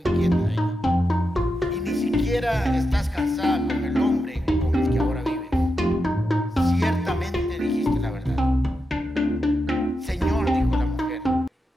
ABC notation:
X:1
M:11/8
L:1/16
Q:1/4=115
K:Dphr
V:1 name="Synth arpeggio sound"
F2 E2 E2 C2 E2 F2 F4 D4 C2- | C2 D2 D2 D2 C4 E2 C2 D2 E2 C2 | F2 E2 E2 C2 E2 F2 F4 D4 C2- | C2 D2 D2 D2 C4 E2 C2 D2 E2 C2 |]
V:2 name="Tine electric piano"
[A,CEG]2 z12 [A,CDF]2 z6 | z4 [A,CDF]4 [A,CDF]2 z4 [B,DEG]2 z6 | [A,CEG]2 z12 [A,CDF]2 z6 | z4 [A,CDF]2 z2 [A,CDF]2 z2 [B,DEG]2 z8 |]
V:3 name="Upright bass" clef=bass
F,, F, F,, A,,2 z F,,4 A,,, z D,,2 z2 A,,,2 z C,,3 | D,, z D,,8 z D,, E,, E,, z B,,,2 z3 E,, z | F,, F, F,, A,,2 z F,,4 E,, z D,,2 z2 A,,,2 z C,,3 | D,, z D,,8 z D,, E,, E,, z B,,,2 z3 E,, z |]